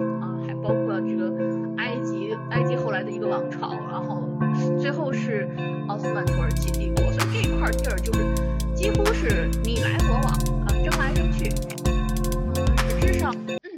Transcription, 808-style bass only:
6.27 6.94 A1 loud
6.97 7.42 A2 loud
7.44 8.11 A1 loud
8.14 8.92 A1 loud
8.95 9.28 A1 loud
9.30 9.78 A1 loud
9.76 9.98 A2 loud
10.00 10.67 F1 loud
10.69 11.14 F1 loud
11.16 11.61 F1 loud
11.86 12.45 F1 loud
12.44 12.66 F2 loud
12.67 12.92 F1 loud
12.90 13.01 A1 loud
13.02 13.24 F2 loud

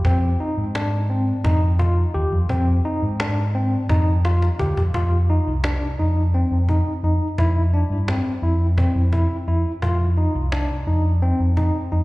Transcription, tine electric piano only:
0.05 0.28 C4 medium
0.40 0.63 D#4 medium
0.75 0.98 D4 medium
1.10 1.32 C4 medium
1.44 1.67 D#4 medium
1.79 2.02 F4 medium
2.14 2.37 G4 medium
2.50 2.72 C4 medium
2.85 3.08 D#4 medium
3.20 3.43 D4 medium
3.55 3.77 C4 medium
3.90 4.12 D#4 medium
4.25 4.48 F4 medium
4.59 4.82 G4 medium
4.95 5.17 F4 medium
5.30 5.52 D#4 medium
5.64 5.87 D4 medium
5.99 6.22 D#4 medium
6.34 6.57 C4 medium
6.69 6.92 D#4 medium
7.04 7.27 D#4 medium
7.39 7.62 E4 medium
7.74 7.96 D4 medium
8.09 8.31 C4 medium
8.43 8.66 E4 medium
8.78 9.01 C4 medium
9.13 9.36 E4 medium
9.48 9.71 E4 medium
9.82 10.05 F4 medium
10.17 10.40 D#4 medium
10.53 10.76 D4 medium
10.87 11.10 D#4 medium
11.22 11.45 C4 medium
11.57 11.80 D#4 medium
11.92 12.04 D#4 medium

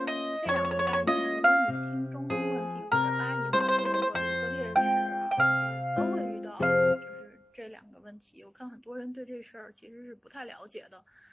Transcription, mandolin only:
0.07 0.44 D#5 medium
0.49 0.55 C#5 loud
0.56 0.62 C#5 medium
0.65 0.70 C#5 medium
0.71 0.78 C#5 medium
0.79 0.85 C#5 medium
0.87 0.92 C#5 medium
0.93 0.99 C#5 medium
1.08 1.38 D#5 loud
1.44 1.68 F5 medium
2.30 2.87 G#4 medium
2.92 3.48 A#4 medium
3.53 3.59 C5 medium
3.60 3.67 C5 medium
3.68 3.76 C5 medium
3.78 3.84 C5 medium
3.85 3.92 C5 medium
3.94 3.99 C5 medium
4.02 4.07 C5 medium
4.15 4.71 C5 loud
4.76 5.30 G5 medium
5.31 5.37 G5 medium
5.40 6.29 F5 medium
6.63 6.92 F5 medium

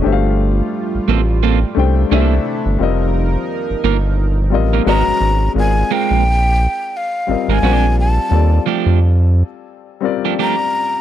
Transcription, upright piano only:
0.02 1.16 A3 medium
0.02 1.16 D4 medium
0.02 1.17 G4 medium
0.02 1.17 C5 medium
0.06 0.12 E5 medium
0.12 1.21 F5 medium
1.75 2.08 A3 medium
1.75 2.09 D4 medium
1.75 2.10 G4 medium
1.75 2.11 C5 medium
1.79 2.12 G5 medium
2.10 2.68 A3 medium
2.10 2.69 D4 medium
2.10 2.69 G4 medium
2.10 2.70 C5 medium
2.10 2.70 E5 loud
2.78 3.92 G3 medium
2.78 3.93 C4 medium
2.78 3.93 F4 medium
2.78 3.94 A#4 medium
2.83 3.94 D#5 medium
4.50 4.85 G3 medium
4.50 4.86 C4 medium
4.50 4.86 F4 medium
4.50 4.87 A#4 medium
4.54 4.87 D#5 medium
4.85 5.44 G#3 medium
4.85 5.44 C#4 medium
4.85 5.45 F#4 medium
4.85 5.45 B4 medium
4.89 5.46 D#5 medium
5.54 6.68 G#3 medium
5.54 6.68 C4 medium
5.54 6.69 F4 medium
5.54 6.69 A#4 medium
5.54 6.70 D5 medium
7.27 7.59 G3 medium
7.27 7.60 C4 medium
7.27 7.61 F4 medium
7.27 7.62 A#4 medium
7.31 7.64 D#5 medium
7.60 8.19 G3 medium
7.60 8.20 C4 medium
7.60 8.21 F4 medium
7.60 8.21 A#4 medium
7.65 7.71 C5 medium
7.71 8.25 D5 medium
8.29 9.43 G3 medium
8.29 9.44 C4 medium
8.29 9.44 F4 medium
8.29 9.45 A4 medium
8.33 9.45 D5 medium
10.01 10.88 G3 medium
10.01 10.89 C4 medium
10.01 10.90 F4 medium
10.01 10.90 A#4 medium
10.05 10.91 D5 medium

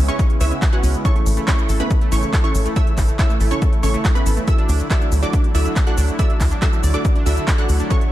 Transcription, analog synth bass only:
0.00 0.11 C#2 medium
0.41 0.54 C#2 medium
0.83 0.96 C#2 medium
1.26 1.39 A1 loud
1.69 1.82 A1 medium
2.12 2.25 A1 medium
2.55 2.68 A1 medium
2.98 3.11 A1 loud
3.40 3.54 A1 medium
3.83 3.96 A1 medium
4.26 4.39 A1 medium
4.69 4.82 D2 loud
5.12 5.25 D2 medium
5.55 5.68 D2 medium
5.98 6.11 D2 medium
6.41 6.54 D2 loud
6.84 6.96 D2 medium
7.26 7.39 D2 medium
7.69 7.82 D2 medium

